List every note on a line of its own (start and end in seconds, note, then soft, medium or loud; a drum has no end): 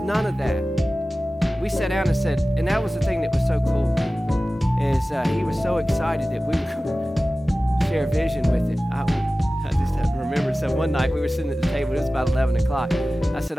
0.00 0.11 D#2 medium
0.00 0.43 G#5 loud
0.14 0.45 C2 loud
0.14 snare loud
0.14 closed hi-hat medium
0.45 1.38 D2 medium
0.45 1.49 G3 medium
0.45 1.50 D4 medium
0.45 1.50 E4 medium
0.45 0.80 C5 medium
0.45 1.51 C5 medium
0.45 shaker medium
0.78 1.77 E5 loud
0.78 kick loud
0.78 closed hi-hat medium
1.10 closed hi-hat medium
1.10 shaker medium
1.42 2.03 A1 medium
1.42 snare loud
1.42 closed hi-hat medium
1.72 1.98 G3 medium
1.72 1.98 D4 medium
1.72 1.99 E4 medium
1.72 1.99 C5 medium
1.72 shaker soft
1.76 1.95 C5 medium
1.96 3.06 D5 medium
2.05 2.36 C2 loud
2.05 kick medium
2.05 closed hi-hat medium
2.37 2.68 B1 medium
2.37 kick medium
2.37 shaker medium
2.69 3.30 A1 medium
2.69 snare loud
2.69 closed hi-hat medium
3.01 4.01 E5 loud
3.01 kick medium
3.01 closed hi-hat medium
3.01 shaker medium
3.33 3.94 B1 loud
3.33 kick loud
3.33 closed hi-hat medium
3.33 shaker medium
3.51 shaker soft
3.63 4.26 A3 medium
3.63 4.27 C#4 medium
3.63 3.74 D#4 soft
3.63 4.30 B4 medium
3.63 shaker soft
3.63 shaker medium
3.72 4.28 E4 medium
3.85 shaker soft
3.97 4.58 A1 loud
3.97 4.31 F#5 loud
3.97 snare loud
3.97 closed hi-hat medium
3.97 shaker medium
4.17 shaker medium
4.27 4.53 A3 medium
4.27 4.53 C#4 medium
4.27 4.54 E4 medium
4.27 4.62 B5 medium
4.27 kick medium
4.27 low conga medium
4.27 shaker soft
4.31 4.55 B4 medium
4.31 shaker medium
4.49 shaker soft
4.61 4.91 B1 medium
4.61 5.60 A5 medium
4.61 kick medium
4.61 closed hi-hat medium
4.61 shaker medium
4.81 shaker soft
4.92 5.23 E2 medium
4.92 kick loud
4.92 low conga medium
4.92 shaker soft
5.12 high conga medium
5.12 shaker soft
5.23 5.86 G1 medium
5.23 5.71 A3 medium
5.23 5.72 C#4 medium
5.23 5.73 E4 medium
5.23 snare loud
5.23 closed hi-hat medium
5.23 shaker medium
5.27 5.73 A4 medium
5.45 high conga medium
5.45 shaker medium
5.57 7.13 E5 medium
5.57 low conga medium
5.57 shaker soft
5.57 shaker medium
5.77 high conga medium
5.77 shaker soft
5.87 6.50 A1 medium
5.87 6.79 A3 medium
5.87 6.79 D4 medium
5.87 6.80 G4 medium
5.87 6.81 B4 medium
5.87 kick loud
5.87 closed hi-hat medium
5.87 shaker medium
6.07 shaker soft
6.20 shaker medium
6.40 shaker soft
6.52 7.13 E2 medium
6.52 snare loud
6.52 closed hi-hat medium
6.52 shaker medium
6.73 shaker medium
6.83 7.75 A3 medium
6.83 7.75 D4 medium
6.83 7.76 G4 medium
6.83 low conga medium
6.83 shaker soft
6.83 shaker medium
6.87 7.77 C#5 medium
7.05 shaker soft
7.17 7.47 D2 medium
7.17 7.32 E5 medium
7.17 kick medium
7.17 closed hi-hat medium
7.17 shaker medium
7.36 shaker soft
7.48 7.79 B1 medium
7.48 7.82 G5 medium
7.48 kick loud
7.48 low conga medium
7.48 shaker medium
7.48 shaker soft
7.68 high conga medium
7.68 shaker soft
7.80 8.41 G1 loud
7.80 8.14 D5 medium
7.80 snare loud
7.80 closed hi-hat medium
7.80 shaker medium
8.00 high conga medium
8.00 shaker medium
8.12 8.47 E5 medium
8.12 kick medium
8.12 low conga medium
8.12 shaker soft
8.12 shaker medium
8.32 high conga medium
8.32 shaker medium
8.43 9.05 A#1 loud
8.43 8.68 A#3 medium
8.43 8.69 D#4 medium
8.43 8.69 G#4 medium
8.43 8.61 D#5 loud
8.43 kick loud
8.43 closed hi-hat medium
8.43 shaker medium
8.48 8.70 C5 medium
8.63 shaker soft
8.76 9.10 G#5 loud
8.76 shaker soft
8.76 shaker medium
8.95 shaker soft
9.07 9.69 G#1 loud
9.07 9.42 G5 medium
9.07 snare loud
9.07 closed hi-hat medium
9.07 shaker medium
9.28 shaker medium
9.40 9.57 A#5 medium
9.40 kick medium
9.40 low conga medium
9.40 shaker soft
9.40 shaker medium
9.60 shaker soft
9.72 10.02 F1 loud
9.72 10.06 G#5 medium
9.72 kick medium
9.72 closed hi-hat medium
9.72 shaker medium
9.91 shaker soft
10.03 10.34 D#2 medium
10.03 10.35 F5 medium
10.03 kick loud
10.03 low conga medium
10.03 shaker soft
10.03 shaker medium
10.22 high conga medium
10.22 shaker soft
10.36 10.66 C2 medium
10.36 10.70 D#5 medium
10.36 snare loud
10.36 closed hi-hat medium
10.36 shaker medium
10.55 high conga medium
10.55 shaker soft
10.66 11.59 D2 loud
10.66 11.70 C4 medium
10.66 11.71 E4 medium
10.66 11.72 G4 medium
10.66 10.77 C#5 medium
10.66 low conga soft
10.66 shaker soft
10.66 shaker medium
10.71 11.02 C5 medium
10.76 11.75 D5 medium
10.87 high conga medium
10.87 shaker medium
10.99 11.34 B4 medium
10.99 kick loud
10.99 closed hi-hat medium
10.99 shaker medium
11.17 shaker soft
11.31 11.66 C5 medium
11.31 closed hi-hat medium
11.31 shaker medium
11.51 shaker soft
11.63 12.24 A1 medium
11.63 11.94 D5 medium
11.63 snare loud
11.63 closed hi-hat medium
11.63 shaker medium
11.83 shaker soft
11.93 12.18 C4 medium
11.93 12.19 E4 medium
11.93 12.20 G4 medium
11.93 low conga medium
11.93 shaker soft
11.97 12.21 D5 medium
11.97 12.17 E5 medium
11.97 shaker medium
12.15 13.08 C5 medium
12.15 shaker soft
12.27 12.76 B1 medium
12.27 kick medium
12.27 closed hi-hat medium
12.27 shaker medium
12.47 shaker soft
12.59 kick medium
12.59 low conga medium
12.59 shaker medium
12.59 shaker soft
12.78 muted upright bass stroke soft
12.78 high conga medium
12.78 shaker soft
12.89 13.48 A1 medium
12.89 13.37 C4 medium
12.89 13.38 E4 medium
12.89 12.99 F#4 medium
12.89 snare loud
12.89 closed hi-hat medium
12.89 shaker medium
12.93 13.39 D5 medium
12.98 13.42 G4 medium
13.11 high conga medium
13.11 shaker soft
13.21 13.48 D4 medium
13.21 13.48 B4 medium
13.21 kick medium
13.21 closed hi-hat medium
13.21 low conga medium
13.21 shaker soft
13.21 shaker medium
13.43 high conga soft
13.43 shaker medium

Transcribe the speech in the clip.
none of that. We sat down and said, and that was the thing that was so cool, is uh, he was so excited that we were going to share vision with him. I, I just remembered so one night we were sitting at the table. It was about 11 o'clock. I said,